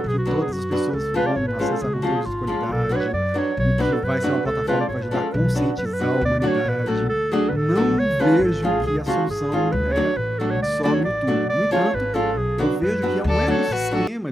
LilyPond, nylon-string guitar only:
\new Staff \with { instrumentName = "Nylon-string guitar" } { \time 2/4 \tempo 4 = 136 r8 <fis b d' fis'>8 r8 <fis b d' fis'>8 | r8 <eis gis cis' eis'>8 r8 <eis gis cis' eis'>8 | r8 <eis gis cis' eis'>8 r8 <eis gis cis' eis'>8 | r8 <fis b d' fis'>8 r8 <fis b d' fis'>8 |
r8 <fis b d' fis'>8 r8 <fis b d' fis'>8 | r8 <eis gis cis' eis'>8 r8 <eis gis cis' eis'>8 | r8 <fis b d' fis'>8 r8 <fis b d' fis'>8 | r8 <fis a d' fis'>8 r8 <fis a d' fis'>8 |
r8 <fis a d' fis'>8 r8 <fis a d' fis'>8 | r8 <eis gis cis' eis'>8 r8 <eis gis cis' eis'>8 | r8 <eis gis cis' eis'>8 r8 <eis gis cis' eis'>8 | r8 <fis a d' fis'>8 r8 <fis a d' fis'>8 |
r8 <fis a d' fis'>8 r8 <fis a d' fis'>8 | r8 <eis gis cis' eis'>8 r8 <eis gis cis' eis'>8 | r8 <fis b d' fis'>8 r8 <fis b d' fis'>8 | r8 <fis a d' fis'>8 r8 <fis a d' fis'>8 | }